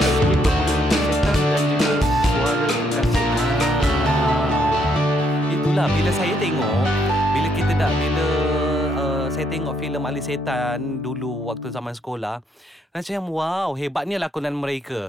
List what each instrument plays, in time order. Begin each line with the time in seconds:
Already playing: overdriven electric guitar D3 A3 D4 F#4, tonewheel organ D4 F#4 A4, mandolin D5
0.00 fingered electric bass C2, twelve-string acoustic guitar A3 D4 F#4 A4, snare
0.20 fingered electric bass D2, twelve-string acoustic guitar D4 F#4 A4, mid tom
0.34 floor tom
0.44 fingered electric bass D2, twelve-string acoustic guitar D3 A3 D4 F#4 A4, mandolin C5, kick, closed hi-hat
0.67 twelve-string acoustic guitar D4 F#4 A4, closed hi-hat
0.89 twelve-string acoustic guitar A3 D4 F#4 A4, mandolin D5, snare, closed hi-hat
1.11 twelve-string acoustic guitar D4 F#4 A4, mandolin F5, closed hi-hat
1.23 fingered electric bass D2, kick, snare
1.33 twelve-string acoustic guitar D3 A3 D4 F#4 A4, fingered electric bass D3, mandolin D5, kick, closed hi-hat
1.55 twelve-string acoustic guitar D4 F#4 A4, closed hi-hat
1.78 twelve-string acoustic guitar A3 D4 F#4 A4, mandolin F5, snare, closed hi-hat
2.00 fingered electric bass B1, twelve-string acoustic guitar D4 F#4 A4, mandolin A5, kick, closed hi-hat
2.22 fingered electric bass A#1, twelve-string acoustic guitar A#2 F3 A#3 D4 F4 A#4, overdriven electric guitar D3, mandolin F5, kick, closed hi-hat
2.45 twelve-string acoustic guitar A#3 D4 F4 A#4, closed hi-hat
2.69 twelve-string acoustic guitar A#3 D4 F4 A#4, cross-stick, closed hi-hat
2.90 twelve-string acoustic guitar A#3 D4 F4 A#4, closed hi-hat
3.03 fingered electric bass A#2, kick
3.13 fingered electric bass A#1, twelve-string acoustic guitar A#2 F3 A#3 D4 F4 A#4, overdriven electric guitar D3, mandolin A#5, kick, closed hi-hat
3.35 twelve-string acoustic guitar A#3 D4 F4 A#4, closed hi-hat
3.39 mandolin E5
3.58 twelve-string acoustic guitar A#3 D4 F4 A#4, mandolin A#5, cross-stick, closed hi-hat
3.80 fingered electric bass D2, overdriven electric guitar D3 A3, twelve-string acoustic guitar D4 F#4 A4, mandolin E5, kick, closed hi-hat
4.04 fingered electric bass D2, twelve-string acoustic guitar D3 A3 D4 F#4 A4, mandolin A5
4.28 twelve-string acoustic guitar D4 F#4 A4, mandolin E5
4.49 twelve-string acoustic guitar A3 D4 F#4 A4, mandolin A5
4.72 overdriven electric guitar D3 A3, twelve-string acoustic guitar D4 F#4 A4, mandolin E5
4.84 fingered electric bass D2
4.94 twelve-string acoustic guitar D3 A3 D4 F#4 A4, fingered electric bass D3, mandolin D5
5.19 twelve-string acoustic guitar D4 F#4 A4
5.41 twelve-string acoustic guitar A3 D4 F#4 A4
5.65 fingered electric bass D3, twelve-string acoustic guitar D4 F#4 A4
5.87 fingered electric bass G1, overdriven electric guitar G2 D3 B3, twelve-string acoustic guitar G3 D4 G4 B4
6.12 twelve-string acoustic guitar D4 G4 B4
6.36 twelve-string acoustic guitar G3 D4 G4 B4
6.59 twelve-string acoustic guitar D4 G4 B4, mandolin E5
6.73 fingered electric bass G2
6.84 fingered electric bass G1, overdriven electric guitar G2 D3 B3, twelve-string acoustic guitar G3 D4 G4 B4, mandolin F#5
7.09 twelve-string acoustic guitar D4 G4 B4, mandolin A5
7.35 twelve-string acoustic guitar G3 D4 G4 B4
7.60 fingered electric bass G1, twelve-string acoustic guitar D4 G4 B4, mandolin F#5
7.85 fingered electric bass D2, twelve-string acoustic guitar D3 A3
7.89 twelve-string acoustic guitar D4 F#4 A4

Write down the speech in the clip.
Especially bermula dengan Ali Setan dan juga suara kekasih. Ah. Itulah bila saya tengok bila kita dah bila uh, saya tengok filem Ali Setan dulu waktu zaman sekolah macam wow hebatnya lakonan mereka.